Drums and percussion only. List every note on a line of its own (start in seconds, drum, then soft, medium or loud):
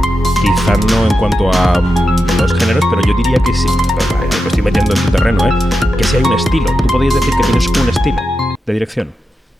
0.03 closed hi-hat medium
0.25 closed hi-hat medium
0.25 open hi-hat medium
0.36 snare medium
0.36 closed hi-hat soft
0.46 closed hi-hat medium
0.58 cross-stick medium
0.58 snare medium
0.58 clap medium
0.68 kick loud
0.68 closed hi-hat medium
0.75 closed hi-hat medium
0.82 closed hi-hat medium
0.89 snare loud
0.89 clap loud
0.89 closed hi-hat medium
1.10 kick loud
1.10 closed hi-hat medium
1.32 kick loud
1.32 closed hi-hat medium
1.53 snare loud
1.53 clap medium
1.65 kick medium
1.75 kick loud
1.75 closed hi-hat medium
1.97 closed hi-hat medium
2.18 closed hi-hat medium
2.29 cross-stick loud
2.29 snare medium
2.29 clap medium
2.39 kick loud
2.39 closed hi-hat loud
2.50 cross-stick medium
2.60 snare loud
2.60 clap loud
2.60 closed hi-hat medium
2.82 closed hi-hat medium
3.03 kick loud
3.03 closed hi-hat medium
3.24 closed hi-hat medium
3.36 kick loud
3.46 closed hi-hat medium
3.68 closed hi-hat medium
3.68 open hi-hat medium
3.73 closed hi-hat medium
3.79 closed hi-hat medium
3.84 closed hi-hat medium
3.89 closed hi-hat medium
4.00 cross-stick medium
4.00 snare medium
4.00 clap medium
4.10 kick loud
4.10 closed hi-hat medium
4.22 cross-stick medium
4.32 snare loud
4.32 clap loud
4.32 closed hi-hat medium
4.53 kick loud
4.53 closed hi-hat medium
4.75 kick loud
4.75 closed hi-hat medium
4.80 closed hi-hat medium
4.86 closed hi-hat medium
4.91 closed hi-hat medium
4.96 snare loud
4.96 clap medium
5.08 kick loud
5.18 kick loud
5.18 closed hi-hat medium
5.39 closed hi-hat medium
5.61 closed hi-hat medium
5.72 cross-stick medium
5.72 snare medium
5.72 clap medium
5.82 kick loud
5.82 closed hi-hat medium
5.93 cross-stick medium
6.03 snare loud
6.03 clap loud
6.03 closed hi-hat medium
6.25 closed hi-hat medium
6.46 kick loud
6.46 closed hi-hat medium
6.67 closed hi-hat medium
6.79 kick medium
6.89 closed hi-hat medium
7.10 closed hi-hat medium
7.10 open hi-hat medium
7.22 snare medium
7.22 closed hi-hat soft
7.32 closed hi-hat medium
7.43 cross-stick medium
7.43 snare medium
7.43 clap medium
7.53 kick loud
7.53 closed hi-hat medium
7.60 closed hi-hat medium
7.68 closed hi-hat medium
7.75 snare loud
7.75 clap loud
7.75 closed hi-hat medium
7.96 kick loud
7.96 closed hi-hat loud